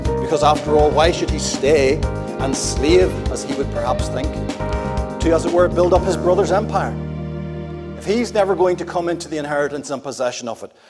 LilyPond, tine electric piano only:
\new Staff \with { instrumentName = "Tine electric piano" } { \time 4/4 \key ees \major \tempo 4 = 122 <g c' d' ees' bes'>8. r8 <g c' d' ees' bes'>16 <g c' d' ees' bes'>4~ <g c' d' ees' bes'>16 r4 r16 | <aes c' ees' g' bes'>8 r16 <aes c' ees' g' bes'>8. r16 <aes c' ees' g' a' bes'>4~ <aes c' ees' g' a' bes'>16 r4 | <aes c' ees' g' bes'>8. r8 <aes c' ees' g' bes'>16 <aes ces' c' ees' g' bes'>4~ <aes ces' c' ees' g' bes'>16 r4 r16 | <g d' ees' f' bes'>1~ |
<g d' ees' f' bes'>1 | }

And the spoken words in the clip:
Because after all, why should he stay and slave, as he would perhaps think, to, as it were, build up his brother's empire? If he's never going to come into the inheritance and possession of it,